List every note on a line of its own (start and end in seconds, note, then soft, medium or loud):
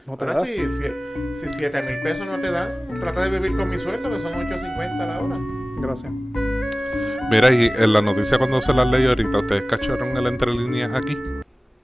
0.57 0.84 B1 medium
0.57 0.96 C#4 medium
0.57 0.85 A4 medium
0.88 1.41 B4 medium
1.15 1.29 B1 medium
1.15 1.35 D4 medium
1.44 1.84 B2 medium
1.44 1.82 C#4 medium
1.44 1.59 E5 medium
1.74 2.27 D5 medium
1.88 2.14 B2 medium
2.02 2.21 D4 medium
2.32 2.70 C#4 medium
2.32 2.86 C#5 medium
2.46 2.86 B1 medium
2.89 3.43 B1 medium
2.89 3.09 B3 medium
2.89 3.30 A4 medium
3.18 3.37 C#4 medium
3.47 3.73 A1 medium
3.47 3.86 C#4 medium
3.47 3.79 A4 medium
3.77 4.35 B4 medium
4.04 4.18 A1 medium
4.04 4.23 D4 medium
4.33 4.60 E1 medium
4.33 4.72 C#4 medium
4.33 4.64 E5 medium
4.63 5.20 F#5 medium
4.76 5.22 A2 medium
4.91 5.11 D4 medium
5.20 5.47 B1 medium
5.20 5.58 C#4 medium
5.20 6.04 F#4 medium
5.49 5.75 A1 medium
5.78 5.91 E1 medium
5.78 5.97 B3 medium
6.06 6.33 A1 medium
6.06 6.25 C#4 medium
6.35 6.62 G#1 medium
6.35 6.73 C#4 medium
6.35 6.64 B4 medium
6.62 7.21 C#5 medium
6.93 7.07 G#1 medium
6.93 7.12 D4 medium
7.19 7.62 G#2 medium
7.19 7.60 C#4 medium
7.19 7.47 F#5 medium
7.47 7.76 E5 medium
7.65 7.92 G#2 medium
7.76 7.98 D4 medium
7.76 8.06 B4 medium
8.04 8.46 C#4 medium
8.04 8.65 C#5 medium
8.22 8.62 G#1 medium
8.64 9.20 G#1 medium
8.64 8.85 B3 medium
8.64 8.91 F#5 medium
8.92 9.14 C#4 medium
8.92 9.06 E5 medium
9.22 9.50 A1 medium
9.22 9.62 C#4 medium
9.22 9.52 A4 medium
9.50 9.78 B4 medium
9.79 9.95 A1 medium
9.79 10.01 D4 medium
9.79 10.34 C#5 medium
10.11 10.37 F#1 medium
10.11 10.49 C#4 medium
10.38 10.68 F#4 medium
10.54 10.98 A2 medium
10.67 10.87 D4 medium
10.67 11.42 A4 medium
10.97 11.23 C#2 medium
10.97 11.35 C#4 medium
11.26 11.42 C#2 medium